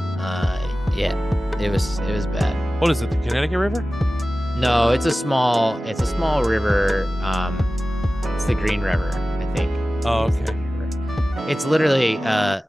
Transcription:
Already playing: F#2 E3 F#3 A3 C#4 E4 F#4 G#4 B4 E5
0.19 C#5
0.43 F#1, kick
0.64 B4
0.87 F#1, kick
1.03 F#3 G#4
1.07 A3 C#4 E4 A4
1.32 F#1, kick
1.53 cross-stick
1.77 F#1, kick
1.96 F#3 A3 C#4 E4 B4
2.40 C#2 C#3 G#3 B3 C#4 E4 G#4, kick, closed hi-hat
2.86 closed hi-hat
3.12 C#2, kick
3.30 cross-stick, closed hi-hat
3.75 closed hi-hat
3.92 D5
4.01 C#2, kick
4.20 E5, closed hi-hat
4.64 G#3 B3 C#4 E4 A#4, closed hi-hat
4.74 B4
5.09 B4, cross-stick, closed hi-hat
5.53 G#3 B3 C#4 E4 G#4, closed hi-hat
5.98 F#1 E3 F#3 A3 C#4 E4 F#4 E5, kick, closed hi-hat
6.07 G#4
6.44 C#2, closed hi-hat
6.70 F#1, kick
6.88 cross-stick, closed hi-hat
7.33 C#5, closed hi-hat
7.59 F#1, kick
7.78 C#5, closed hi-hat
8.04 F#1, kick
8.23 C#3 F#3 G#3 E4 B4 D5, closed hi-hat
8.30 A3
8.48 F#1, kick
8.68 E5, cross-stick, closed hi-hat
8.93 F#1, kick
9.12 F#3 A3 C#4 E4 F#4, closed hi-hat
9.57 C#2 C#3 G#3 B3 C#4 E4 G#4, kick, closed hi-hat
10.02 closed hi-hat
10.28 C#2, kick
10.47 cross-stick, closed hi-hat
10.92 closed hi-hat
11.08 D5
11.18 C#2, kick
11.32 D3 F#3 A3 F#5
11.36 B3 D4 E4 A4 E5
11.80 F#3 B3 D4 E4 G#4
11.90 A4
12.22 C#5
12.27 B4 E5

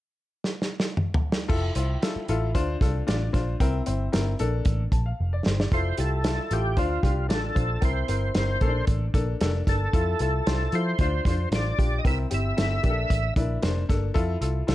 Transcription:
0.44 snare
0.62 snare
0.80 snare
0.97 mid tom
1.14 floor tom
1.32 snare
1.48 F1 E4 F4 A4, kick, crash
1.75 C2 E4 F4 C5, closed hi-hat
2.02 E4 F4 A4, snare, closed hi-hat
2.16 muted picked electric bass stroke
2.28 A1 E4 F4 A4, closed hi-hat
2.55 D2 D4 F4 C5, kick, closed hi-hat
2.81 C2 D4 F4 A4, kick, snare, closed hi-hat
3.07 A1 D4 F4 D5, snare, closed hi-hat
3.33 A#1 D4 F4 C5, kick, snare, closed hi-hat
3.60 C2 C4 E4 A#4, kick, closed hi-hat
3.86 G1 C4 E4 C5, closed hi-hat
4.12 G1 C4 E4 A#4, snare, closed hi-hat
4.39 A#1 A#3 D4 A4, closed hi-hat
4.65 A1, kick, closed hi-hat
4.92 A#1 A5, kick, closed hi-hat
5.06 F5
5.20 F1
5.33 D5
5.46 G1 C5, snare
5.60 D5, snare
5.72 F1 E4 F4 A4 C5, kick, closed hi-hat
5.97 C2 E4 F4 G4 A4, closed hi-hat
6.24 E4 F4 A4, snare, closed hi-hat
6.51 A1 E4 F4 G4 A4, closed hi-hat
6.77 D2 D4 F4 C5, kick, closed hi-hat
7.03 C2 D4 F4 G4, kick, closed hi-hat
7.29 A1 D4 F4 A4 D5, snare, closed hi-hat
7.55 A#1 D4 F4 C5, kick, closed hi-hat
7.81 C2 C4 E4 A#4 C5, kick, closed hi-hat
8.08 G1 C4 E4 A#4, closed hi-hat
8.35 G1 C4 E4 A#4, snare, closed hi-hat
8.61 A#1 A#3 C#4 A4, kick, closed hi-hat
8.68 D4
8.87 A1, kick, closed hi-hat
9.14 A#1 A#3 D4 A4, kick, closed hi-hat
9.41 F1 A#3 D4 A4, snare, closed hi-hat
9.67 G1 A#3 D4 A4, kick, snare, closed hi-hat
9.93 F2 E4 F4 A4, kick, closed hi-hat
10.19 C2 E4 F4 A4, closed hi-hat
10.47 C2 E4 F4 C5, snare, closed hi-hat
10.72 F3 E4 F4 A4 C5, closed hi-hat
10.99 D2 D4 F4 C5, kick, closed hi-hat
11.25 F2 D4 F4 C5, kick, snare, closed hi-hat
11.52 A1 D4 F4 C5 D5, snare, closed hi-hat
11.78 A#1 D4 F4 G4, kick, closed hi-hat
11.98 D#5
12.04 C2 C4 E4 A#4 E5, kick, closed hi-hat
12.30 G1 C4 E4 G4 E5, closed hi-hat
12.57 G1 C4 E4 A4, snare, closed hi-hat
12.83 A#1 A#3 D4 G4, kick, closed hi-hat
12.90 A4
13.10 A1, kick, closed hi-hat
13.36 A#1 A#3 D4 E4, kick, closed hi-hat
13.62 F1 A#3 D4 C5, snare, closed hi-hat
13.89 G1 A#3 D4 A4, kick, snare, closed hi-hat
14.14 F2 E4 F4 A4, kick, closed hi-hat
14.41 C2 E4 F4 A4, closed hi-hat
14.67 C2 E4 F4 A4, snare, closed hi-hat

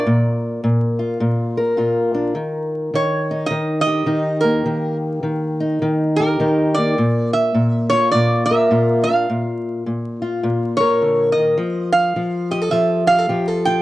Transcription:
Already playing: A#4 D5
0.06 A#2
0.64 A#2
0.99 F4
1.20 A#2
1.57 A#4
1.77 A#2 F4
2.14 D4
2.35 D#3
2.94 D#3 C#5
3.31 D#4
3.46 D#5
3.51 D#3
3.81 D#5
3.87 G4
4.06 D#3 D#4
4.41 A#3 A#4
4.66 D#3
5.23 D#3
5.60 D#4
5.82 D#3
6.16 G4 A#4
6.40 D#3 D#4
6.74 A#3 D5
6.98 A#2
7.33 E5
7.54 A#2
7.90 F4 C#5
8.11 A#2 D5
8.46 E5
8.51 A#4
8.71 A#2 F4
9.04 F5
9.09 D4
9.30 A#2
9.86 A#2
10.22 F4
10.43 A#2
10.77 A#4 C#5
11.02 D3
11.32 D#3 D#5
11.58 F3
11.92 F5
12.16 F3
12.51 G4 D#5
12.61 A4
12.71 F3 E5
13.07 G4 F5
13.19 A4
13.29 F3 G4
13.48 A4
13.65 F4 G5

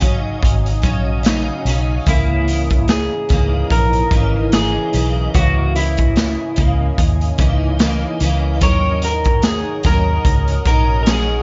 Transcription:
Already playing: G#1 C#5 F#5 G#5 D#6
0.00 C#3 F#3 C#4 D#4, kick, closed hi-hat
0.42 G#1, kick, closed hi-hat
0.66 closed hi-hat
0.82 A#1 C#3 F#3 C#4 D#4, kick, closed hi-hat
1.23 C#3 F#3 C#4 D#4, snare, closed hi-hat, tambourine
1.65 B1 C#3 F#3 C#4, closed hi-hat
1.69 D#4
2.06 C#2 C#3 E3 A#3 E4 D#5 A#5, kick, closed hi-hat
2.48 closed hi-hat
2.70 kick, closed hi-hat
2.88 G#4, snare, closed hi-hat, tambourine
3.29 C#2 C#3 E3 A#3, kick, snare, closed hi-hat
3.33 D#4
3.70 A#1 A#4, kick, closed hi-hat
3.93 closed hi-hat
4.10 G#1 C#3 E3 A#3 D#4, kick, closed hi-hat
4.52 C#3 E3 A#3 D#4 G#4, snare, closed hi-hat, tambourine
4.93 B1 C#3 E3 A#3 D#4, closed hi-hat
5.34 C#2 C#3 E3 A#3 F#4 G#5, kick, closed hi-hat
5.76 E4, closed hi-hat
5.97 kick, closed hi-hat
6.16 snare, closed hi-hat, tambourine
6.56 C#2 C#3 A#3, kick, closed hi-hat
6.98 D#2, kick, closed hi-hat
7.21 closed hi-hat
7.38 C#2 C#3 E3 A#3 D#4, kick, closed hi-hat
7.79 C#3 E3 A#3, snare, closed hi-hat, tambourine
7.83 D#4
8.20 C#2 C#3 E3 A#3 D#4, closed hi-hat
8.61 D#2 D#3 F#3 C#4 D#4 A#4 C#5 F#5 A#5 D#6, kick, closed hi-hat
9.02 A#4, closed hi-hat
9.24 kick, closed hi-hat
9.42 G#4, snare, closed hi-hat, tambourine
9.83 D#2 F#3 C#4 D#4 A#4, kick, snare, closed hi-hat
9.87 A#4
10.25 C#2, kick, closed hi-hat
10.48 closed hi-hat
10.65 A#1 F#3 C#4 D#4 A#4, kick, closed hi-hat
11.03 F#3 A#4, closed hi-hat, tambourine
11.07 C#4 D#4 G#4 A#4, snare

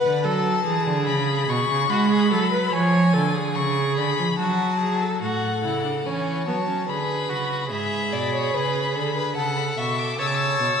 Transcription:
Already playing: B4 F#5
0.04 D3
0.24 F#3 A4 A5
0.65 E3 G#4
0.87 D3
1.07 C#3 B5
1.49 B2 C#6
1.69 C#3
1.90 G#3 F#4 B5
2.10 G#4
2.31 F#3 A4
2.52 B4
2.72 F3 C#5 G#5
3.14 D3 A4
3.34 G#4
3.55 C#3 C#6
3.97 D3 B5
4.18 F3
4.39 F#3 F#4 A5
4.80 G#4
5.01 A4
5.22 A2 F#4 A4 F#5
5.64 C#3 E4
5.85 D4
6.05 E3 C#4 C#5 G#5
6.47 F#3 B3 A5
6.68 C#4
6.88 D3 G#4 B4 B5
7.29 C#3 F#4
7.71 G#2 G#4 E5 B5
8.13 B2 D5
8.34 C#5
8.54 C#3 B4
8.95 D3 A4
9.16 B4
9.36 C#3 A4 F#5 A5
9.57 B5
9.78 B2 E5 C#6
9.99 D6
10.19 C#3 C#5 A5 E6
10.27 D6
10.34 E6
10.60 B2

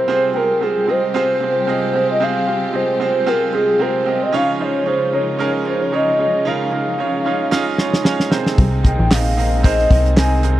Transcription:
Already playing: C4 E4 G4 A#4 C5
0.08 C3 G3 G#3 C4 F4 G4 G#4 C5
0.34 C4 F4 G4 G#4 A#4
0.61 C4 F4 G4 G#4 C5
0.88 C4 F4 G4 G#4 C5 D#5
1.14 C4 F4 G4 G#4 C5
1.41 C4 F4 G4 G#4 C5
1.67 C4 F4 G4 G#4 C5 D#5
1.94 C4 F4 G4 G#4 C5
2.11 D#5
2.20 C4 F4 G4 G#4 C5 F5
2.47 C4 F4 G4 G#4 C5
2.73 C4 F4 G4 G#4 C5 D#5
3.00 C4 F4 G4 G#4 C5
3.26 C4 F4 G4 G#4 A#4 C5
3.53 C4 F4 G4 G#4 D#5
3.79 C4 F4 G4 G#4 A#4 C5
4.06 C4 F4 G4 G#4 D#5
4.23 D#5
4.33 C#3 F3 C#4 D#4 F4 G#4 C#5 F5
4.59 C#4 D#4 F4 G#4 C5 C#5
4.86 C#4 D#4 F4 G#4 C5 C#5
5.12 C#4 D#4 F4 G#4 A#4 C#5
5.39 C#4 D#4 F4 G#4 A#4 C#5
5.65 C#4 D#4 F4 G#4 C5 C#5
5.82 C#5
5.92 C#4 D#4 F4 G#4 C#5 D#5
6.19 C#4 D#4 F4 G#4 C#5 D#5
6.45 C#3 C#4 D#4 F4 G#4 A#4 F5
6.71 C#4 D#4 F4 G#4 A#4
6.98 C#4 D#4 F4 G#4 C#5
7.25 C#4 D#4 F4 G#4 C#5
7.51 C#4 D#4 F4 G#4 D#5, snare
7.78 C#4 D#4 F4 G#4 C#5 F5, snare
7.94 snare
8.04 C#4 D#4 F4 G#4 C#5 G#5, snare
8.20 snare
8.31 C3 D#3 A#3 C4 D#4 G#4 A#4 C5 A#5, snare
8.46 snare
8.58 C2, kick, open hi-hat
8.84 C4 D#4 G#4 A#4 D#5 G5, kick, hi-hat pedal, open hi-hat
8.99 A#1
9.11 C4 D#4 G#4 A#4 D#5 F5, snare, clap, hi-hat pedal, open hi-hat
9.37 C4 D#4 G#4 A#4 D#5, hi-hat pedal, open hi-hat
9.63 C4 D#4 G#4 A#4 C5 D#5, kick, hi-hat pedal, open hi-hat
9.79 snare, open hi-hat
9.90 C2 C4 D#4 G#4 A#4 D#5, kick, hi-hat pedal, open hi-hat
10.05 hi-hat pedal
10.17 C4 D#4 G#4 A#4 D#5 G#5, snare, clap, hi-hat pedal, open hi-hat
10.43 C3 C4 D#4 G#4 A#4 C5, hi-hat pedal, open hi-hat

